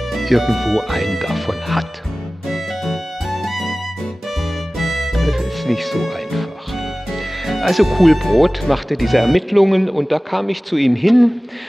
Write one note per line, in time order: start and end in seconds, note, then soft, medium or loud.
0.00 0.66 B1 medium
0.00 0.16 D5 medium
0.12 0.24 B2 medium
0.12 0.24 F#3 medium
0.12 0.24 A3 medium
0.12 0.24 D4 medium
0.12 0.24 F#4 medium
0.12 0.35 B4 medium
0.12 0.23 B4 medium
0.12 0.36 E5 medium
0.36 0.86 D5 medium
0.36 0.86 F#5 medium
0.50 0.62 B2 medium
0.50 0.63 F#3 medium
0.50 0.63 A3 medium
0.50 0.63 D4 medium
0.50 0.63 F#4 medium
0.50 0.62 B4 medium
0.89 1.82 E2 medium
0.89 1.11 E3 medium
0.89 1.11 A3 medium
0.89 1.11 D4 medium
0.89 1.11 E4 medium
0.89 1.11 A4 medium
0.89 1.25 B4 medium
0.89 1.31 E5 medium
1.27 1.39 E3 medium
1.27 1.39 A3 medium
1.27 1.39 D4 medium
1.27 1.39 E4 medium
1.27 1.39 A4 medium
1.27 1.90 B4 medium
1.27 1.91 D5 medium
1.66 1.78 E3 medium
1.66 1.78 A3 medium
1.66 1.78 D4 medium
1.66 1.78 E4 medium
1.66 1.78 A4 medium
2.04 2.98 F#2 medium
2.04 2.25 C#3 medium
2.04 2.26 E3 medium
2.04 2.26 F#3 medium
2.04 2.26 A3 medium
2.04 2.26 C#4 medium
2.04 2.26 E4 medium
2.04 2.26 F#4 medium
2.04 2.26 A4 medium
2.43 2.54 C#3 medium
2.43 2.55 E3 medium
2.43 2.55 F#3 medium
2.43 2.55 A3 medium
2.43 2.55 C#4 medium
2.43 2.55 E4 medium
2.43 2.55 F#4 medium
2.43 2.55 A4 medium
2.43 2.66 C#5 medium
2.47 2.72 E5 medium
2.68 3.21 C#5 medium
2.68 3.25 F#5 medium
2.82 2.93 C#3 medium
2.82 2.93 E3 medium
2.82 2.94 F#3 medium
2.82 2.94 A3 medium
2.82 2.94 C#4 medium
2.82 2.94 E4 medium
2.82 2.94 F#4 medium
2.82 2.94 A4 medium
3.20 4.13 F#2 medium
3.20 3.42 B2 medium
3.20 3.42 F#3 medium
3.20 3.42 A3 medium
3.20 3.42 D4 medium
3.20 3.42 F#4 medium
3.20 3.42 B4 medium
3.20 3.42 F#5 medium
3.20 3.48 A5 medium
3.44 3.83 F#5 medium
3.44 3.84 B5 medium
3.59 3.71 B2 medium
3.59 3.71 F#3 medium
3.59 3.71 A3 medium
3.59 3.71 D4 medium
3.59 3.71 F#4 medium
3.59 3.71 B4 medium
3.98 4.10 B2 medium
3.98 4.10 F#3 medium
3.98 4.10 A3 medium
3.98 4.10 D4 medium
3.98 4.10 F#4 medium
3.98 4.09 B4 medium
4.22 4.58 B4 medium
4.22 4.59 D5 medium
4.36 4.67 E2 medium
4.36 4.58 E3 medium
4.36 4.58 B3 medium
4.36 4.58 D4 medium
4.36 4.58 G#4 medium
4.36 4.58 B4 medium
4.74 5.08 C#2 medium
4.74 4.87 E3 medium
4.74 4.87 B3 medium
4.74 4.87 D4 medium
4.74 4.87 G#4 medium
4.74 5.11 B4 medium
4.74 4.87 B4 medium
4.74 5.12 E5 medium
5.12 5.46 B1 medium
5.12 5.25 E3 medium
5.12 5.25 B3 medium
5.12 5.25 D4 medium
5.12 5.26 G#4 medium
5.12 5.28 B4 medium
5.12 5.25 B4 medium
5.17 5.34 D5 medium
5.28 5.38 G#4 soft
5.33 5.42 C5 medium
5.38 6.53 A4 medium
5.38 6.55 C#5 medium
5.53 5.74 C#3 medium
5.53 5.74 E3 medium
5.53 5.73 G#3 medium
5.53 5.74 A3 medium
5.53 5.74 C#4 medium
5.53 5.74 E4 medium
5.53 5.74 G#4 medium
5.53 5.74 A4 medium
5.91 6.02 C#3 medium
5.91 6.02 E3 medium
5.91 6.02 G#3 medium
5.91 6.03 A3 medium
5.91 6.03 C#4 medium
5.91 6.02 E4 medium
5.91 6.03 G#4 medium
5.91 6.03 A4 medium
6.30 6.41 C#3 medium
6.30 6.41 E3 medium
6.30 6.41 G#3 medium
6.30 6.41 A3 medium
6.30 6.41 C#4 medium
6.30 6.41 E4 medium
6.30 6.42 G#4 medium
6.30 6.41 A4 medium
6.67 7.60 F#1 medium
6.67 6.90 C#3 medium
6.67 6.90 F#3 medium
6.67 6.90 A3 medium
6.67 7.04 C#4 medium
6.67 6.90 C#4 medium
6.67 6.90 G#4 medium
6.67 7.05 F#5 medium
7.07 7.18 C#3 medium
7.07 7.18 F#3 medium
7.07 7.18 A3 medium
7.07 7.43 C#4 medium
7.07 7.18 C#4 medium
7.07 7.18 G#4 loud
7.07 7.49 E5 medium
7.44 7.57 C#3 medium
7.44 7.57 F#3 medium
7.44 7.57 A3 medium
7.44 7.68 C#4 medium
7.44 7.57 C#4 loud
7.44 7.57 G#4 medium
7.44 7.71 F#5 medium
7.68 8.45 F#4 medium
7.68 8.46 A5 medium
7.82 8.75 F#1 medium
7.82 8.05 D3 medium
7.82 8.05 F#3 medium
7.82 8.05 A3 medium
7.82 8.05 D4 medium
7.82 8.05 F#4 medium
7.82 8.05 D5 medium
8.23 8.34 D3 medium
8.23 8.34 F#3 medium
8.23 8.34 A3 medium
8.23 8.34 D4 medium
8.23 8.34 F#4 loud
8.23 8.33 D5 medium
8.61 8.72 D3 medium
8.61 8.72 F#3 medium
8.61 8.72 A3 medium
8.61 8.72 D4 medium
8.61 8.73 F#4 loud
8.61 8.72 D5 loud
8.99 9.36 B1 medium
8.99 9.20 B2 medium
8.99 9.20 F#3 medium
8.99 9.20 A3 medium
8.99 9.20 D#4 medium
8.99 9.36 D#4 medium
8.99 9.20 F#4 medium
8.99 9.20 B4 medium
9.04 9.36 F#5 medium